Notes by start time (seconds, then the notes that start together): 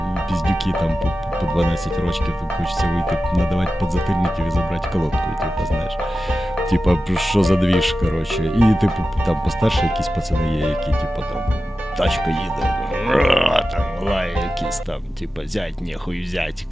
Already playing: G4 A#4 D5 G5 A#5
0.16 A#4 D5 G5 A#5, bombo rim, bombo low
0.32 A#4 D5 A#5
0.44 G4 A#4 D5 G5 A#5, bombo low
0.74 A#4 D5 G5 A#5, bombo rim
0.89 A#4 D5 A#5, bombo low
1.01 D5 G5, bombo low
1.05 A#4 D5 A#5
1.32 A#4 C5 D5 G5 A#5, bombo rim
1.48 A#4 D5 A#5
1.60 G4 A#4 C5 D5 G5 A#5, bombo low
1.80 C5
1.90 A#4 D5 G5 A#5
2.06 A#4 D5 A#5, bombo low
2.20 A#4 D5 G5 A#5, bombo low
2.50 A#4 D5 G5 A#5, bombo rim
2.65 A#4 D5 A#5
2.77 G4 A#4 D5 G5 A#5, bombo low
3.01 F5
3.07 A#4 D5 G5 A#5, bombo rim
3.23 A#4 D5 A#5, bombo low
3.37 A#4 D5 G5 A#5, bombo low
3.66 A#4 C5 D5 G5 A#5, bombo rim
3.82 A#4 D5 A#5
3.95 G4 A#4 D5 G5 A#5, bombo low
4.25 A#4 D5 G5 A#5, bombo rim
4.40 A#4 D5 A#5, bombo low
4.54 A#4 D5 G5 A#5, bombo low
4.84 A#4 D5 G5 A#5, bombo rim, bombo low
4.98 A#4 D5 A#5
5.12 G4 A#4 D#5 G5 A#5, bombo low
5.40 A#4 D#5 G5 A#5, bombo rim
5.57 A#4 D#5 A#5, bombo low
5.70 A#4 D5 D#5 G5 A#5, bombo low
5.99 A#4 C5 D#5 G5 A#5, bombo rim
6.15 A#4 D#5 A#5
6.28 G4 A#4 C5 D#5 G5 A#5, bombo low
6.57 A#4 D#5 G5 A#5, bombo rim
6.72 A#4 D#5 A#5, bombo low
6.86 A#4 D#5 G5 A#5, bombo low
7.15 A#4 D#5 G5 A#5, bombo rim
7.29 A#4 D#5 A#5
7.43 A#4 D5 F5, bombo low
7.73 A#4 D5 F5, bombo rim
7.87 D5 F5, bombo low
8.02 A#4 D5 F5, bombo low
8.30 G4 A#4 D5 F5, bombo rim
8.46 D5 F5
8.59 G4 A#4 D5 G5 A#5, bombo low
8.88 A#4 D5 G5 A#5, bombo rim
9.03 A#4 D5 A#5, bombo low
9.17 A#4 D5 G5 A#5, bombo low
9.46 A#4 D5 G5 A#5, bombo low
9.61 A#4 D5 A#5
9.71 A5, bombo low
9.77 A4 C5 F5 G5
9.90 F5
10.06 A4 C5 F5
10.19 C5 F5
10.32 A4 C5 F5, bombo low
10.61 A4 C5 D5 F5
10.78 C5 F5
10.91 A4 D5 F#5, bombo low
11.20 A4 D5 F#5
11.35 D5 F#5
11.48 A4 D5 F#5, bombo low
11.78 A4 D5 F#5
11.92 D5 F#5
12.04 G4 A#4 D5 F5 G5 A#5, bombo low
12.17 G5
12.36 A#4 D5 G5 A#5
12.50 A#4 D5 A#5
12.61 A#4 D5 G5 A#5, bombo low
12.91 A#4 C5 D5 G5 A#5
13.07 A#4 D5 A#5
13.20 A#4 D5 F5, bombo low
13.33 D5
13.48 A#4 D5 F5
13.64 D5 F5, bombo low
13.78 A#4 D5 F5, bombo low
14.07 A#4 D5 F5, bombo rim, bombo low
14.21 D5 F5
14.35 A4 C5 F5 G5, bombo low
14.48 F5
14.61 A4 C5 F5
14.65 F5
14.78 C5 F5